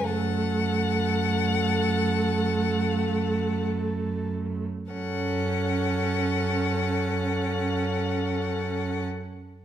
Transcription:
0.04 cello F#2, viola A3, violin A4 F#5
4.92 cello F#2, viola C#4, violin A4 F#5

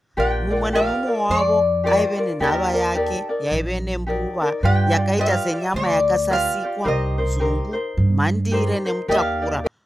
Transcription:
0.17 upright bass A#1, ukulele F4 G4 A#4 D5, resonator guitar played with a steel bar G5
0.50 ukulele F4 A#4 D5
0.64 resonator guitar played with a steel bar F5
0.73 ukulele F4 G4 A#4 D5, resonator guitar played with a steel bar F5
1.06 ukulele F4 A#4 D5
1.19 resonator guitar played with a steel bar D#5
1.29 upright bass F2, resonator guitar played with a steel bar D5
1.84 ukulele F4 G4 A#4 D5, resonator guitar played with a steel bar C5
2.18 ukulele F4 A#4 D5
2.40 upright bass D#2, ukulele D#4 G4 A#4 D5, resonator guitar played with a steel bar A#4
2.73 ukulele D#4 A#4 D5
2.95 ukulele D#4 G4 A#4 D5
3.01 resonator guitar played with a steel bar A4
3.29 ukulele D#4 A#4 D5
3.51 upright bass A#1
4.07 ukulele D#4 G4 A#4 D5
4.41 ukulele D#4 A#4 D5
4.63 upright bass G2, ukulele F4 G4 B4 D5, resonator guitar played with a steel bar G5
4.97 ukulele F4 G4 D5
5.18 ukulele F4 G4 B4 D5, resonator guitar played with a steel bar F5
5.52 ukulele F4 G4 D5
5.65 resonator guitar played with a steel bar D#5
5.74 upright bass D2, resonator guitar played with a steel bar D5
6.30 ukulele F4 G4 B4 D5, resonator guitar played with a steel bar F5
6.63 ukulele F4 G4 D5
6.84 upright bass C2, ukulele D#4 G4 A#4 C5
6.88 resonator guitar played with a steel bar D#5
7.18 ukulele D#4 A#4 C5
7.40 ukulele D#4 G4 A#4 C5
7.73 ukulele D#4 A#4 C5
7.97 upright bass G2
8.51 ukulele D#4 G4 A#4 C5
8.85 ukulele D#4 A#4 C5
9.08 upright bass D#2, ukulele D#4 G4 A#4 D5, resonator guitar played with a steel bar F5
9.42 ukulele D#4 G4 D5
9.64 ukulele A#4

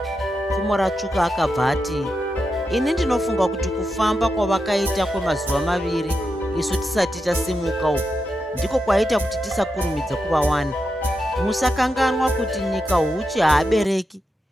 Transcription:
Already playing: charango G4 B4 D5 G5 B5
0.03 quena D5, pan flute G5
0.18 quena G4, charango B4 D5 G5 B5, pan flute D5, bombo low
0.35 charango B4 D5 B5
0.50 charango G4 B4 D5 G5 B5, bombo low
0.81 charango B4 D5 G5 B5, quena B4, pan flute E5
0.98 charango B4 D5 B5
1.12 charango G4 B4 D5 G5 B5, quena D5, pan flute G5, bombo low
1.28 quena E5, pan flute A5
1.41 pan flute A4, charango B4 D5 G5 B5, bombo low
1.46 quena D4
1.58 charango B4 D5 B5
1.73 charango G4 B4 D5 G5 B5, bombo low
2.03 charango B4 D5 G5 B5, pan flute B4
2.09 quena G4
2.21 charango B4 D5 B5
2.35 charango E4 A4 C5 E5 A5, quena A4, pan flute D5, bombo low
2.52 quena C5, pan flute E5
2.65 charango E4 A4 E5 A5, pan flute C5, bombo low
2.71 quena G4
2.80 charango E4 A4 A5
2.97 charango E4 A4 C5 E5 A5, quena E4, pan flute A4, bombo low
3.29 charango E4 A4 E5 A5
3.44 charango E4 A4 A5
3.53 quena A4, pan flute C5
3.59 charango E4 A4 C5 E5 A5, bombo low
3.64 quena E4 F4, pan flute A4
3.90 charango E4 A4 E5 A5, pan flute A4, bombo low
3.94 quena E4
4.06 charango E4 A4 A5
4.22 charango E4 A4 C5 E5 A5, bombo low
4.54 charango E4 A4 E5 A5, quena G4, pan flute C5
4.70 charango E4 A4 A5
4.86 charango G4 B4 D5 G5 B5, quena G4, pan flute D5, bombo low, shaker
5.04 quena B4, pan flute E5
5.17 quena A4, charango B4 D5 G5 B5, pan flute D5, bombo low
5.32 charango B4 D5 B5
5.47 charango G4 B4 D5 G5 B5, quena G4, bombo low, shaker
5.53 pan flute D5
5.67 quena G4, pan flute B4
5.79 quena F4, charango B4 D5 G5 B5
5.83 quena E4, pan flute A4
5.95 charango B4 D5 B5
6.08 charango G4 B4 D5 G5 B5, bombo low, shaker
6.13 quena D4, pan flute G4
6.40 charango B4 D5 G5 B5, bombo low
6.55 charango B4 D5 B5
6.69 charango G4 B4 D5 G5 B5, bombo low, shaker
7.00 charango B4 D5 G5 B5
7.17 charango B4 D5 B5
7.32 charango E4 A4 C5 E5 A5, quena E4, pan flute A4, bombo low, shaker
7.62 charango E4 A4 E5 A5, quena A4, pan flute C5, bombo low
7.78 charango E4 A4 A5
7.94 charango E4 A4 C5 E5 A5, bombo low, shaker
8.25 charango E4 A4 E5 A5, quena A4, pan flute D5
8.40 charango E4 A4 A5
8.56 charango A4 C5, quena D5, pan flute E5, bombo low, shaker
8.62 quena C5
8.87 charango A4 C5 F5, quena C5, pan flute E5, bombo low
9.02 charango C5 F5
9.17 charango A4 C5, bombo low, shaker
9.48 charango A4 C5 F5, quena D5, pan flute F5, bombo rim, bombo low
9.64 charango C5 F5
9.78 charango G4 B4 D5 G5 B5, pan flute G5, bombo low, shaker
9.83 quena D5
9.96 quena E5, pan flute A5
10.09 charango B4 D5 G5 B5, pan flute D5, bombo low
10.14 quena G4 A4
10.24 charango B4 D5 B5
10.40 charango G4 B4 D5 G5 B5, bombo low, shaker
10.71 charango B4 D5 G5 B5, pan flute E5
10.76 quena B4 C5
10.86 charango B4 D5 B5
11.01 charango G4 B4 D5 G5 B5, pan flute G5, bombo low, shaker
11.06 quena D5
11.18 pan flute A5
11.23 quena E5
11.32 charango B4 D5 G5 B5, pan flute B4, bombo low
11.36 quena G4
11.48 charango B4 D5 B5
11.64 charango G4 B4 D5 G5 B5, bombo low, shaker
11.95 charango B4 D5 G5 B5, pan flute C5
11.99 quena A4
12.12 charango B4 D5 B5
12.26 charango E4 A4 C5 E5 A5, bombo low, shaker
12.45 quena A4, pan flute D5
12.57 charango E4 A4 E5 A5, pan flute E5, bombo low
12.62 quena C5
12.74 charango E4 A4 A5
12.88 charango E4 A4 C5 E5 A5, quena C5, pan flute E5, bombo low, shaker
13.20 charango E4 A4 E5 A5, pan flute D5
13.24 quena A4
13.35 charango E4 A4 A5, quena G4, pan flute C5
13.49 charango E4 A4 C5 E5 A5, pan flute A4, bombo low, shaker
13.56 quena E4
13.81 charango E4 E5 A5

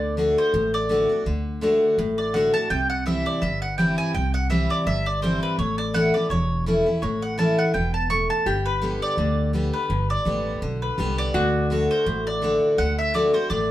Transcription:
Already playing: upright bass D2, steel-string acoustic guitar D3, mandolin D5
0.17 steel-string acoustic guitar D3 A3 D4 F#4
0.38 mandolin C5
0.54 upright bass A1, steel-string acoustic guitar A2
0.74 mandolin D5
0.89 steel-string acoustic guitar D3 A3 D4 F#4
1.09 steel-string acoustic guitar D4 F#4
1.26 upright bass D2, steel-string acoustic guitar D3
1.61 steel-string acoustic guitar D3 A3 D4 F#4
1.98 upright bass A1, steel-string acoustic guitar A2
2.18 mandolin D5
2.34 steel-string acoustic guitar D3 A3 D4 F#4, mandolin F#5
2.54 steel-string acoustic guitar D4 F#4, mandolin A5
2.70 upright bass C2, steel-string acoustic guitar C3, mandolin G5
2.90 mandolin F#5
3.06 steel-string acoustic guitar E3 G3 C4 E4, mandolin E5
3.26 mandolin D5
3.42 upright bass G1, steel-string acoustic guitar G2, mandolin E5
3.62 mandolin F#5
3.78 steel-string acoustic guitar E3 G3 C4 E4, mandolin G5
3.98 mandolin G#5
4.14 upright bass C2, steel-string acoustic guitar C3, mandolin G5
4.34 mandolin F#5
4.50 steel-string acoustic guitar E3 G3 C4 E4, mandolin E5
4.70 mandolin D5
4.86 upright bass G1, steel-string acoustic guitar G2, mandolin E5
5.06 mandolin D5
5.22 steel-string acoustic guitar E3 G3 C4 E4, mandolin C5
5.43 mandolin B4
5.58 upright bass A1, steel-string acoustic guitar A2, mandolin C#5
5.78 mandolin D5
5.94 steel-string acoustic guitar E3 A3 C#4 E4, mandolin F#5
6.14 steel-string acoustic guitar C#4 E4, mandolin D5
6.30 upright bass E1, steel-string acoustic guitar E2, mandolin C#5
6.66 steel-string acoustic guitar E3 A3 C#4 E4
6.86 steel-string acoustic guitar C#4 E4
7.02 upright bass A1, steel-string acoustic guitar A2, mandolin C#5
7.22 mandolin F#5
7.38 steel-string acoustic guitar E3 A3 C#4 E4, mandolin A5
7.58 mandolin F#5
7.74 upright bass E1, steel-string acoustic guitar B2, mandolin G5
7.94 mandolin A5
8.10 steel-string acoustic guitar A2, mandolin C#6
8.30 mandolin A5
8.46 upright bass G1, steel-string acoustic guitar G2, resonator guitar played with a steel bar G4
8.66 mandolin B4
8.81 steel-string acoustic guitar D3 G3 B3 G4
9.02 mandolin D5
9.17 upright bass D2, steel-string acoustic guitar D3
9.53 steel-string acoustic guitar D3 G3 B3 G4
9.74 mandolin B4
9.90 upright bass G1, steel-string acoustic guitar G2
10.10 mandolin D5
10.25 upright bass A1, steel-string acoustic guitar D3 G3 B3 G4
10.62 upright bass B1, steel-string acoustic guitar D3
10.82 mandolin B4
10.98 upright bass C2, steel-string acoustic guitar D3 G3 B3 G4
11.18 mandolin D5
11.34 upright bass D2, steel-string acoustic guitar D3, resonator guitar played with a steel bar F#4
11.70 steel-string acoustic guitar D3 A3 D4 F#4
11.91 mandolin C5
12.06 upright bass A1, steel-string acoustic guitar A2
12.27 mandolin D5
12.42 steel-string acoustic guitar D3 A3 D4 F#4
12.78 upright bass D2, steel-string acoustic guitar D3, mandolin F#5
12.99 mandolin E5
13.14 steel-string acoustic guitar D3 A3 D4 F#4, mandolin D5
13.33 steel-string acoustic guitar D4 F#4, mandolin C5
13.50 upright bass A1, steel-string acoustic guitar A2, mandolin D5

